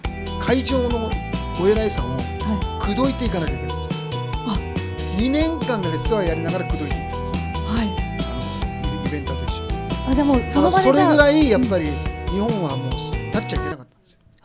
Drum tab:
HH |xxxxxxxo|xxxxxxxo|xxxxxxxo|xxxxxxxo|
SD |--o---o-|--o---o-|--o---o-|--o--oo-|
BD |o---oo--|oo--oo-o|o---oo--|oo--oo-o|

HH |xxxxxxxo|xxxxxxxo|xxxxxxxo|xxxxxxxo|
SD |--o--oo-|--o---o-|--o---o-|--o--oo-|
BD |o---oo--|oo--oo-o|o---oo--|oo--oo-o|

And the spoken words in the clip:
会場のお偉いさんを口説いていかなきゃいけないんですよ。あ 2年間ぐらいツアーやりながら口説いていったんですよ。はい、あのイベンターと一緒に。あじゃあもうその場でそれぐらいやっぱり日本はもう立っちゃいけなかった。